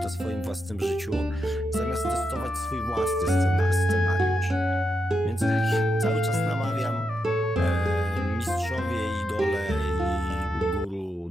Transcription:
Already playing: tine electric piano F2, oboe F5
0.20 nylon-string guitar C4
0.81 nylon-string guitar G4
1.12 tine electric piano D2, nylon-string guitar D4
1.43 nylon-string guitar A4
1.74 nylon-string guitar A3, oboe E5
2.05 nylon-string guitar F4
2.35 nylon-string guitar D4, oboe D5
2.97 nylon-string guitar A4
3.27 tine electric piano F#2, nylon-string guitar C#4, oboe F#5
3.58 nylon-string guitar A4, oboe G#5
3.89 nylon-string guitar A3
4.20 nylon-string guitar F#4
4.50 nylon-string guitar C#4, oboe F#5
5.11 nylon-string guitar G#4
5.41 tine electric piano A2, nylon-string guitar C#4, oboe G5
5.72 nylon-string guitar A4
6.03 nylon-string guitar A3, oboe F5
6.33 nylon-string guitar E3
6.63 nylon-string guitar C#4, oboe E5
7.09 oboe D5
7.25 nylon-string guitar A4, oboe C#5
7.56 tine electric piano F2, nylon-string guitar C4, oboe G#4
7.86 nylon-string guitar G#4
8.16 nylon-string guitar C4
8.47 nylon-string guitar F4, oboe C5
8.63 oboe A#4
8.78 nylon-string guitar C4, oboe C5
9.39 nylon-string guitar G4, oboe A#4
9.69 tine electric piano D2, nylon-string guitar A3, oboe A4
9.99 nylon-string guitar F4
10.30 nylon-string guitar D4
10.61 nylon-string guitar A4

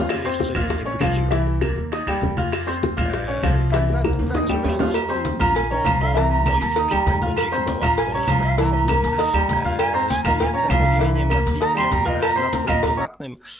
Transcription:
Already playing: upright bass F2, upright piano F4 F5 F6
0.09 high bongo, high conga, high timbale, claves
0.25 upright piano C4 C5 C6, high bongo, high timbale
0.40 high bongo, high conga
0.55 upright bass A#1, upright piano F4 F5 F6, high bongo, high conga, low conga, high timbale, claves
0.70 high bongo, high conga, low conga, high timbale
0.85 upright piano C#4 C#5 C#6, high conga
1.00 upright bass C2, upright piano F3 F4 F5, high bongo, low bongo, high conga, high timbale, claves
1.16 high bongo, high conga
1.31 upright piano E3 E4 E5, high bongo, high conga, high timbale
1.47 high bongo, high conga
1.61 upright piano A#3 A#4 A#5, high bongo, high conga, high timbale, claves
1.76 upright bass D#2, high bongo, high conga
1.92 upright piano D#4 D#5 D#6, high bongo, high conga, high timbale
2.06 upright bass D#2, upright piano G3 G4 G5, high conga, high timbale, claves
2.22 upright bass F2, high bongo, low bongo, high conga
2.37 upright piano F4 F5 F6, high bongo, high conga, high timbale
2.52 high bongo, high timbale, claves
2.67 upright piano C4 C5 C6, high bongo, high conga, high timbale
2.83 high bongo, high conga
2.97 upright bass A#1, upright piano F4 F5 F6, high bongo, high conga, low conga, high timbale, claves
3.13 high bongo, high conga, high timbale
3.28 upright piano C#4 C#5 C#6, high conga
3.43 upright bass C2, upright piano F3 F4 F5, high bongo, low bongo, high conga, high timbale, claves
3.59 high bongo, high conga
3.72 upright piano E3 E4 E5, high bongo, high conga, high timbale
3.89 high bongo, high conga
4.04 upright piano A#3 A#4 A#5, high bongo, high conga, high timbale, claves
4.19 upright bass D#2, high bongo, high conga, high timbale
4.34 upright piano D#4 D#5 D#6, high bongo, low conga, high timbale
4.49 upright piano G3 G4 G5, high bongo, low conga, claves
4.64 upright bass F2, low bongo, low conga, low timbale
4.79 upright piano F4 F5 F6, low bongo, low conga, low timbale
4.94 cowbell, high conga, low agogo, claves
5.09 upright piano C4 C5 C6, high conga, low agogo
5.25 cowbell, high conga
5.39 upright bass A#1, upright piano F4 F5 F6, flute A#5, cowbell, high conga, low conga, low agogo, claves
5.55 flute G#5, cowbell, low agogo
5.71 upright piano C#4 C#5 C#6, flute A#5, high conga
5.85 upright bass C2, upright piano F3 F4 F5, cowbell, high conga, low agogo, claves
6.00 flute F5, high conga, low agogo
6.14 upright piano E3 E4 E5, flute A#5, cowbell, high conga
6.31 flute A#5, high conga, low agogo
6.46 upright piano A#3 A#4 A#5, cowbell, high conga, low agogo, claves
6.61 upright bass D#2, flute A#5, cowbell, high conga, low agogo
6.76 upright piano D#4 D#5 D#6, cowbell, high conga
6.91 upright bass D#2, upright piano G3 G4 G5, high conga, low agogo, claves
7.06 upright bass F2, cowbell, high conga, low agogo
7.21 upright piano F4 F5 F6, high conga
7.37 cowbell, high conga, low agogo, claves
7.52 upright piano C4 C5 C6, high conga, low agogo
7.67 cowbell, high conga
7.82 upright bass A#1, upright piano F4 F5 F6, flute A#5, cowbell, high conga, low conga, low agogo, claves
7.97 flute G#5, cowbell, high conga, low agogo
8.12 upright piano C#4 C#5 C#6, flute A#5, high conga
8.28 upright bass C2, upright piano F3 F4 F5, cowbell, high conga, low agogo, claves
8.43 flute F5, high conga, low agogo
8.58 upright piano E3 E4 E5, flute A#5, cowbell, high conga
8.73 flute A#5, high conga, low agogo
8.88 upright piano A#3 A#4 A#5, cowbell, high conga, low agogo, claves
9.03 upright bass D#2, flute A#5, cowbell, high conga, low agogo
9.18 upright piano D#4 D#5 D#6, cowbell, high conga
9.33 upright bass D#2, upright piano G3 G4 G5, high conga, low agogo, claves
9.49 upright bass F2, cowbell, high conga, low agogo
9.65 upright piano F4 F5 F6, high conga
9.79 flute G#5, cowbell, high conga, low agogo, claves
9.93 upright piano C4 C5 C6, flute A#5, high conga, low agogo
10.09 flute G#5, cowbell, high conga
10.24 upright bass A#1, upright piano F4 F5 F6, flute A#5, cowbell, high conga, low conga, low agogo, claves
10.39 flute G#5, cowbell, high conga, low conga, low agogo
10.54 upright piano C#4 C#5 C#6, flute A#5, high conga
10.69 upright bass C2, upright piano F3 F4 F5, flute F5, cowbell, high conga, low agogo, claves
10.85 high conga, low agogo
10.99 upright piano E3 E4 E5, cowbell, high conga
11.15 high conga, low agogo
11.29 upright piano A#3 A#4 A#5, cowbell, high conga, low agogo, claves
11.46 upright bass D#2, cowbell, low agogo
11.60 upright piano D#4 D#5 D#6, flute A#5, cowbell, high conga
11.74 upright piano G3 G4 G5, flute C6, high conga, low agogo, claves
11.91 upright bass F2, flute A#5, cowbell, high conga, low agogo
12.05 upright piano F4 F5 F6, flute D#5, high conga
12.22 flute A#5, cowbell, low agogo, claves
12.36 upright piano C4 C5 C6, flute C6, high conga, low agogo
12.53 flute A#5, cowbell, high conga
12.67 upright bass A#1, upright piano F4 F5 F6, flute D#5, cowbell, high conga, low conga, low agogo, claves
12.83 flute A#5, cowbell, high conga, low conga, low agogo
12.97 upright piano C#4 C#5 C#6, flute A#5, high conga

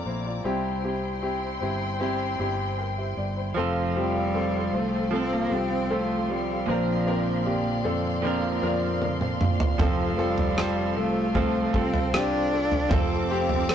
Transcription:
Already playing: string section F3 D5 A#5 D6, grand piano A#3 C4 D4 F4 G4 A4 A#4
0.06 fingered electric bass A#1, grand piano E4 C5
0.25 grand piano F4 D5
0.44 fingered electric bass C2, grand piano C3 G3 C4 E4 G4, string section E4 C5 G5 C6
0.83 grand piano C4 E4 G4
1.22 grand piano C4 E4 G4
1.61 fingered electric bass G1, grand piano C4 E4 G4
2.00 grand piano C4 E4 G4
2.39 fingered electric bass G1, grand piano C4 E4 G4
2.78 grand piano A#4 G5
2.98 grand piano G4 E5
3.17 fingered electric bass G1, grand piano D5
3.37 grand piano E4 C5
3.55 fingered electric bass F1, grand piano C3 C4 F4 A4, clean electric guitar F3 C4 F4, cello F3, string section A4 C5 F5 C6
3.59 clean electric guitar A4
3.95 cello G3, grand piano C4 F4 G4
4.34 grand piano C4 F4 A4
4.73 fingered electric bass C2, cello A3, grand piano C4 F4 C5
5.11 clean electric guitar F3 C4 F4, grand piano C4 F4 A4, cello C4
5.16 clean electric guitar A4
5.33 cello A#3
5.51 fingered electric bass C2, grand piano C4 F4 G4, cello C4
5.90 cello A3, grand piano C4 F4 A4
6.28 cello G3, grand piano C4 F4 G4
6.66 fingered electric bass A#1, clean electric guitar A#2 D3 F3 C4 D4, grand piano A#2 F3 C4 D4 A#4, cello F3, string section A#3 D5
6.71 clean electric guitar A#4
7.06 grand piano C4 D4 A#4
7.45 grand piano C4 D4 G4
7.84 fingered electric bass F2, grand piano C4 D4 A4
8.22 clean electric guitar A#2 D3 F3 C4 D4, grand piano C4 D4 A#4
8.27 clean electric guitar A#4
8.62 fingered electric bass F2, grand piano C4 D4 A#4
9.02 grand piano D4 A#4, high tom
9.21 grand piano C5, mid tom
9.40 grand piano F4 D5, mid tom
9.60 grand piano D4 A#4, floor tom
9.78 fingered electric bass F1, grand piano C3 C4 F4 A4, clean electric guitar F3 C4 F4 A4, cello F3, string section A4 C5, kick, floor tom
10.12 cello A3
10.17 cello G3, grand piano C4 F4 A4
10.38 floor tom
10.56 clean electric guitar F3 C4 F4 A4, grand piano C4 F4 C5, cross-stick
10.96 fingered electric bass C2, cello A3, grand piano C4 F4 A4
11.35 clean electric guitar F3 C4 F4 A4, grand piano C4 F4 A4, kick, floor tom
11.73 fingered electric bass C2, grand piano C4 F4 A4, cello C4, clean electric guitar C4 F4 A4, kick
11.94 floor tom
12.13 grand piano C4 F4 G4, cello D4, cross-stick
12.53 grand piano C4 F4 A4
12.71 floor tom
12.89 fingered electric bass F1, grand piano C3 C4 F4 A4, clean electric guitar F3 C4 F4, cello C4, string section D6, kick, floor tom
12.94 clean electric guitar A4
13.30 grand piano C4 F4 G4
13.49 floor tom
13.69 grand piano C4 F4 A4, cross-stick

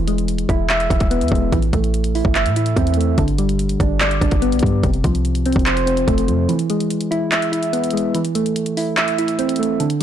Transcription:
Already playing: 808-style bass E1, synth keys E3
0.08 synth keys G#3, closed hi-hat
0.18 closed hi-hat
0.28 closed hi-hat
0.38 closed hi-hat
0.49 808-style bass E1, synth keys E4, kick, closed hi-hat
0.70 synth keys E5, clap, closed hi-hat
0.80 closed hi-hat
0.90 808-style bass E1, synth keys E4, kick, closed hi-hat
1.00 kick, closed hi-hat
1.11 synth keys B3, closed hi-hat
1.21 808-style bass E2, closed hi-hat
1.28 808-style bass E1, synth keys G#3, kick, closed hi-hat
1.35 closed hi-hat
1.52 808-style bass A1, synth keys E3, kick, closed hi-hat
1.62 closed hi-hat
1.73 808-style bass A1, synth keys A3, kick, closed hi-hat
1.84 closed hi-hat
1.94 closed hi-hat
2.04 closed hi-hat
2.15 synth keys E4, open hi-hat
2.25 808-style bass G1, kick
2.35 synth keys E5, clap, closed hi-hat
2.46 808-style bass A2, closed hi-hat
2.56 synth keys E4, closed hi-hat
2.66 closed hi-hat
2.76 808-style bass E2, synth keys C4, kick, closed hi-hat
2.87 closed hi-hat
2.94 synth keys A3, closed hi-hat
3.01 closed hi-hat
3.18 808-style bass G1, synth keys D3, kick, closed hi-hat
3.28 closed hi-hat
3.38 synth keys G3, closed hi-hat
3.49 closed hi-hat
3.59 closed hi-hat
3.69 closed hi-hat
3.80 808-style bass G1, synth keys D4, kick, closed hi-hat
4.00 synth keys D5, clap, closed hi-hat
4.11 closed hi-hat
4.21 808-style bass G1, synth keys D4, kick, closed hi-hat
4.31 kick, closed hi-hat
4.42 synth keys B3, closed hi-hat
4.52 808-style bass B1, closed hi-hat
4.59 808-style bass G2, synth keys G3, kick, closed hi-hat
4.66 closed hi-hat
4.83 808-style bass F1, synth keys C3, kick, closed hi-hat
4.93 closed hi-hat
5.04 808-style bass C2, synth keys F3, kick, closed hi-hat
5.15 closed hi-hat
5.25 closed hi-hat
5.35 closed hi-hat
5.46 synth keys C4, closed hi-hat
5.52 808-style bass F1, kick, closed hi-hat
5.59 closed hi-hat
5.66 synth keys C5, clap, closed hi-hat
5.77 closed hi-hat
5.86 synth keys C4, closed hi-hat
5.97 closed hi-hat
6.08 808-style bass F1, synth keys A3, kick, closed hi-hat
6.18 closed hi-hat
6.28 808-style bass F2, synth keys F3, closed hi-hat
6.49 synth keys E3, closed hi-hat
6.59 closed hi-hat
6.70 synth keys G#3, closed hi-hat
6.80 closed hi-hat
6.90 closed hi-hat
7.01 closed hi-hat
7.11 synth keys E4, closed hi-hat
7.32 synth keys E5, clap, closed hi-hat
7.42 closed hi-hat
7.52 synth keys E4, closed hi-hat
7.63 closed hi-hat
7.73 synth keys B3, closed hi-hat
7.84 closed hi-hat
7.90 synth keys G#3, closed hi-hat
7.97 closed hi-hat
8.15 synth keys E3, closed hi-hat
8.25 closed hi-hat
8.35 synth keys A3, closed hi-hat
8.46 closed hi-hat
8.56 closed hi-hat
8.66 closed hi-hat
8.77 synth keys E4, open hi-hat
8.97 synth keys E5, clap, closed hi-hat
9.08 closed hi-hat
9.18 synth keys E4, closed hi-hat
9.28 closed hi-hat
9.39 synth keys C4, closed hi-hat
9.49 closed hi-hat
9.56 synth keys A3, closed hi-hat
9.63 closed hi-hat
9.80 synth keys D3, closed hi-hat
9.90 closed hi-hat

